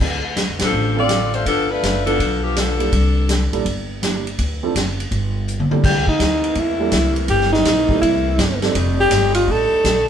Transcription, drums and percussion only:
0.00 crash medium
0.36 snare medium
0.36 hi-hat pedal medium
0.36 ride medium
0.59 snare medium
0.59 ride medium
1.09 snare medium
1.09 hi-hat pedal medium
1.09 ride medium
1.34 ride soft
1.46 kick soft
1.46 ride medium
1.83 snare medium
1.83 hi-hat pedal medium
1.83 ride medium
2.07 ride soft
2.19 kick soft
2.19 ride medium
2.56 snare medium
2.56 hi-hat pedal medium
2.56 ride medium
2.80 ride soft
2.92 kick soft
2.92 ride medium
3.29 snare medium
3.29 hi-hat pedal medium
3.29 ride medium
3.53 ride soft
3.65 kick soft
3.65 ride medium
4.03 snare medium
4.03 hi-hat pedal medium
4.03 ride medium
4.27 ride soft
4.39 kick soft
4.39 ride medium
4.75 snare medium
4.75 hi-hat pedal medium
4.75 ride medium
5.00 ride soft
5.11 kick soft
5.11 ride soft
5.48 hi-hat pedal soft
5.60 high tom medium
5.71 high tom medium
5.84 kick medium
5.84 snare soft
5.84 crash medium
6.07 kick medium
6.20 kick soft
6.20 snare medium
6.20 hi-hat pedal medium
6.20 ride medium
6.44 ride soft
6.55 kick soft
6.55 ride soft
6.91 kick soft
6.91 snare medium
6.91 hi-hat pedal medium
6.91 ride medium
7.16 ride soft
7.28 kick soft
7.28 ride medium
7.41 snare soft
7.54 snare soft
7.65 kick soft
7.65 snare medium
7.65 hi-hat pedal medium
7.65 ride medium
7.89 kick medium
8.02 kick soft
8.02 ride medium
8.38 kick soft
8.38 snare medium
8.38 hi-hat pedal medium
8.38 ride medium
8.62 snare soft
8.62 ride soft
8.75 kick soft
8.75 ride medium
9.11 kick soft
9.11 snare medium
9.11 hi-hat pedal medium
9.11 ride medium
9.34 ride medium
9.48 kick soft
9.84 kick soft
9.84 snare medium
9.84 hi-hat pedal medium
9.84 ride medium

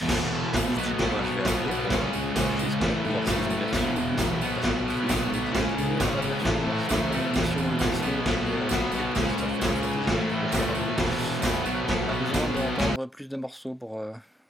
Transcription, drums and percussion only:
0.09 kick loud
0.09 snare loud
0.09 crash loud
0.09 tambourine medium
0.09 crash medium
0.53 kick loud
0.53 snare loud
0.53 tambourine medium
0.53 crash medium
0.78 tambourine medium
0.99 kick loud
0.99 snare loud
0.99 crash medium
1.24 tambourine soft
1.45 kick loud
1.45 snare loud
1.45 tambourine loud
1.45 crash medium
1.71 tambourine medium
1.90 kick loud
1.90 snare loud
1.90 tambourine medium
1.90 crash medium
2.13 tambourine medium
2.36 kick loud
2.36 snare loud
2.36 tambourine loud
2.36 crash medium
2.59 tambourine medium
2.81 kick loud
2.81 snare loud
2.81 crash medium
3.05 tambourine soft
3.26 kick loud
3.26 snare loud
3.26 tambourine loud
3.26 crash medium
3.50 tambourine medium
3.73 kick loud
3.73 snare loud
3.73 tambourine medium
3.73 crash medium
3.96 tambourine medium
4.17 kick loud
4.17 snare loud
4.17 tambourine loud
4.17 crash medium
4.42 tambourine medium
4.63 kick loud
4.63 snare loud
4.63 crash medium
4.88 tambourine soft
5.09 kick loud
5.09 snare loud
5.09 tambourine loud
5.09 crash medium
5.33 tambourine medium
5.55 kick loud
5.55 snare loud
5.55 tambourine medium
5.55 crash medium
5.78 tambourine medium
6.00 kick loud
6.00 snare loud
6.00 tambourine medium
6.00 crash medium
6.22 tambourine medium
6.45 kick loud
6.45 snare loud
6.45 crash medium
6.89 kick loud
6.89 snare loud
6.89 tambourine loud
6.89 crash medium
7.12 tambourine medium
7.34 kick loud
7.34 snare loud
7.34 tambourine medium
7.34 crash medium
7.58 tambourine medium
7.79 kick loud
7.79 snare loud
7.79 tambourine medium
7.79 crash medium
8.02 tambourine medium
8.26 kick loud
8.26 snare loud
8.26 crash medium
8.46 tambourine soft
8.69 kick loud
8.69 snare loud
8.69 tambourine loud
8.69 crash medium
8.92 tambourine medium
9.15 kick loud
9.15 snare loud
9.15 tambourine medium
9.15 crash medium
9.38 tambourine medium
9.61 kick loud
9.61 snare loud
9.61 tambourine medium
9.61 crash medium
9.83 tambourine medium
10.07 kick loud
10.07 snare loud
10.07 crash medium
10.29 tambourine soft
10.52 kick loud
10.52 snare loud
10.52 tambourine loud
10.52 crash medium
10.75 tambourine medium
10.97 kick loud
10.97 snare loud
10.97 tambourine medium
10.97 crash medium
11.19 tambourine medium
11.42 kick loud
11.42 snare loud
11.42 tambourine medium
11.42 crash medium
11.66 tambourine medium
11.88 kick loud
11.88 snare loud
11.88 crash medium
12.13 tambourine soft
12.34 kick loud
12.34 snare loud
12.34 tambourine loud
12.34 crash medium
12.57 tambourine medium
12.79 kick loud
12.79 snare loud
12.79 tambourine medium
12.79 crash medium

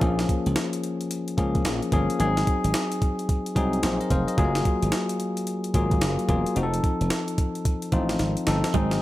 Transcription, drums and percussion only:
0.01 kick loud
0.01 closed hi-hat medium
0.19 snare medium
0.19 closed hi-hat medium
0.29 kick medium
0.29 closed hi-hat medium
0.46 closed hi-hat medium
0.56 snare loud
0.56 closed hi-hat medium
0.73 closed hi-hat medium
0.84 closed hi-hat medium
1.01 closed hi-hat soft
1.11 closed hi-hat medium
1.28 closed hi-hat medium
1.38 kick medium
1.38 closed hi-hat medium
1.55 kick medium
1.55 closed hi-hat soft
1.65 snare loud
1.65 closed hi-hat medium
1.83 closed hi-hat soft
1.92 kick medium
1.92 closed hi-hat medium
2.10 closed hi-hat medium
2.20 closed hi-hat medium
2.37 snare medium
2.37 closed hi-hat medium
2.47 kick medium
2.47 closed hi-hat medium
2.64 closed hi-hat medium
2.74 snare loud
2.74 closed hi-hat medium
2.92 closed hi-hat medium
3.02 kick medium
3.02 closed hi-hat medium
3.19 closed hi-hat soft
3.29 kick medium
3.29 closed hi-hat medium
3.46 closed hi-hat medium
3.56 kick medium
3.56 closed hi-hat medium
3.73 closed hi-hat soft
3.83 snare loud
3.83 closed hi-hat medium
4.01 closed hi-hat soft
4.10 kick medium
4.10 closed hi-hat medium
4.28 closed hi-hat soft
4.38 kick loud
4.38 closed hi-hat medium
4.55 snare medium
4.55 closed hi-hat medium
4.65 kick medium
4.65 closed hi-hat medium
4.82 closed hi-hat medium
4.92 snare loud
4.92 closed hi-hat medium
5.09 closed hi-hat medium
5.20 closed hi-hat medium
5.37 closed hi-hat medium
5.47 closed hi-hat medium
5.64 closed hi-hat medium
5.74 kick medium
5.74 closed hi-hat medium
5.91 kick medium
5.91 closed hi-hat soft
6.01 snare loud
6.01 closed hi-hat medium
6.19 closed hi-hat soft
6.29 kick medium
6.29 closed hi-hat medium
6.46 closed hi-hat medium
6.56 closed hi-hat medium
6.74 closed hi-hat medium
6.84 kick medium
6.84 closed hi-hat medium
7.01 closed hi-hat medium
7.10 snare loud
7.10 closed hi-hat medium
7.28 closed hi-hat medium
7.38 kick medium
7.38 closed hi-hat medium
7.55 closed hi-hat soft
7.65 kick loud
7.65 closed hi-hat medium
7.82 closed hi-hat medium
7.92 kick medium
7.92 closed hi-hat medium
8.09 snare medium
8.09 closed hi-hat soft
8.19 snare medium
8.19 closed hi-hat medium
8.37 closed hi-hat soft
8.47 snare medium
8.47 closed hi-hat medium
8.64 snare medium
8.64 closed hi-hat soft
8.74 kick loud
8.74 closed hi-hat medium
8.91 snare medium
8.91 closed hi-hat medium

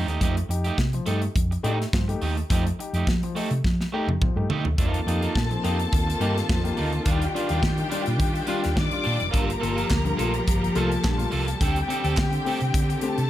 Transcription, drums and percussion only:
0.08 closed hi-hat soft
0.21 kick loud
0.21 closed hi-hat medium
0.37 closed hi-hat soft
0.51 closed hi-hat medium
0.65 closed hi-hat soft
0.78 kick medium
0.78 snare loud
0.93 closed hi-hat soft
1.06 closed hi-hat medium
1.22 closed hi-hat soft
1.36 kick loud
1.36 closed hi-hat medium
1.52 closed hi-hat soft
1.64 closed hi-hat medium
1.81 snare soft
1.81 closed hi-hat soft
1.93 kick loud
1.93 snare loud
2.09 closed hi-hat soft
2.22 open hi-hat medium
2.37 closed hi-hat soft
2.50 kick loud
2.50 closed hi-hat medium
2.67 closed hi-hat soft
2.80 closed hi-hat medium
2.94 closed hi-hat soft
3.07 kick loud
3.07 snare loud
3.23 closed hi-hat soft
3.36 open hi-hat medium
3.51 closed hi-hat soft
3.64 kick loud
3.64 snare medium
3.81 snare soft
4.09 high tom medium
4.22 kick loud
4.22 mid tom medium
4.50 floor tom medium
4.65 floor tom medium
4.78 kick loud
4.78 closed hi-hat medium
4.94 closed hi-hat soft
5.08 closed hi-hat medium
5.22 closed hi-hat soft
5.35 kick medium
5.35 snare loud
5.51 closed hi-hat soft
5.64 closed hi-hat medium
5.79 closed hi-hat soft
5.93 kick loud
5.93 closed hi-hat medium
6.10 closed hi-hat medium
6.21 closed hi-hat medium
6.37 snare soft
6.37 closed hi-hat soft
6.49 kick loud
6.49 snare loud
6.65 closed hi-hat soft
6.77 open hi-hat medium
6.93 closed hi-hat soft
7.06 kick loud
7.06 closed hi-hat medium
7.22 closed hi-hat medium
7.36 closed hi-hat medium
7.49 closed hi-hat soft
7.63 kick medium
7.63 snare loud
7.78 closed hi-hat soft
7.92 closed hi-hat medium
8.06 closed hi-hat soft
8.20 kick loud
8.20 closed hi-hat medium
8.35 closed hi-hat soft
8.47 closed hi-hat medium
8.64 snare soft
8.64 closed hi-hat soft
8.77 kick loud
8.77 snare loud
8.91 closed hi-hat soft
9.04 open hi-hat medium
9.20 closed hi-hat soft
9.34 kick loud
9.34 closed hi-hat medium
9.50 closed hi-hat medium
9.63 closed hi-hat medium
9.78 closed hi-hat soft
9.91 kick medium
9.91 snare loud
9.91 clap medium
10.06 closed hi-hat soft
10.19 closed hi-hat medium
10.34 closed hi-hat soft
10.48 kick loud
10.48 closed hi-hat medium
10.64 closed hi-hat medium
10.75 closed hi-hat medium
10.92 closed hi-hat soft
11.04 kick loud
11.04 snare loud
11.04 clap medium
11.19 closed hi-hat soft
11.32 open hi-hat medium
11.48 closed hi-hat soft
11.61 kick loud
11.61 closed hi-hat medium
11.76 closed hi-hat soft
11.90 closed hi-hat medium
12.05 closed hi-hat soft
12.17 kick loud
12.17 snare loud
12.17 clap loud
12.33 closed hi-hat soft
12.46 open hi-hat medium
12.61 closed hi-hat soft
12.74 kick loud
12.74 closed hi-hat medium
12.90 closed hi-hat soft
13.01 closed hi-hat medium
13.18 closed hi-hat soft

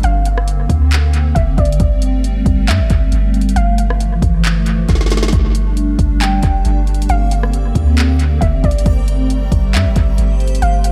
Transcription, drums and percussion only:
0.03 closed hi-hat medium
0.25 closed hi-hat medium
0.38 cross-stick medium
0.48 closed hi-hat medium
0.69 kick medium
0.69 closed hi-hat medium
0.92 clap loud
0.92 closed hi-hat medium
1.14 closed hi-hat medium
1.36 kick loud
1.36 closed hi-hat medium
1.58 kick medium
1.58 closed hi-hat soft
1.65 closed hi-hat medium
1.72 closed hi-hat medium
1.80 kick loud
1.80 closed hi-hat medium
2.02 closed hi-hat medium
2.24 closed hi-hat medium
2.46 kick medium
2.46 closed hi-hat medium
2.68 clap loud
2.68 closed hi-hat medium
2.90 kick loud
2.90 closed hi-hat medium
3.12 closed hi-hat medium
3.34 closed hi-hat soft
3.41 closed hi-hat medium
3.49 closed hi-hat medium
3.56 closed hi-hat medium
3.78 closed hi-hat medium
3.90 cross-stick medium
4.00 closed hi-hat medium
4.22 kick medium
4.22 closed hi-hat medium
4.44 clap loud
4.44 closed hi-hat medium
4.66 closed hi-hat medium
4.89 kick loud
4.89 snare medium
4.89 closed hi-hat medium
4.95 snare medium
5.01 snare medium
5.06 snare medium
5.10 snare medium
5.10 closed hi-hat medium
5.17 snare medium
5.23 snare loud
5.28 snare medium
5.33 kick loud
5.33 closed hi-hat medium
5.55 closed hi-hat medium
5.77 closed hi-hat medium
5.99 kick medium
5.99 closed hi-hat medium
6.21 clap loud
6.21 closed hi-hat medium
6.43 kick loud
6.43 closed hi-hat medium
6.65 closed hi-hat medium
6.87 closed hi-hat soft
6.94 closed hi-hat medium
7.02 closed hi-hat medium
7.09 closed hi-hat medium
7.31 closed hi-hat medium
7.43 cross-stick medium
7.53 closed hi-hat medium
7.75 kick medium
7.75 closed hi-hat medium
7.98 clap loud
7.98 closed hi-hat medium
8.19 closed hi-hat medium
8.42 kick medium
8.42 closed hi-hat medium
8.64 kick medium
8.64 closed hi-hat soft
8.71 closed hi-hat medium
8.78 closed hi-hat medium
8.86 kick loud
8.86 closed hi-hat medium
9.08 closed hi-hat medium
9.30 closed hi-hat medium
9.52 kick loud
9.52 closed hi-hat medium
9.74 clap loud
9.74 closed hi-hat medium
9.96 kick loud
9.96 closed hi-hat medium
10.18 closed hi-hat medium
10.40 closed hi-hat soft
10.48 closed hi-hat medium
10.55 closed hi-hat medium
10.62 closed hi-hat medium
10.84 closed hi-hat medium

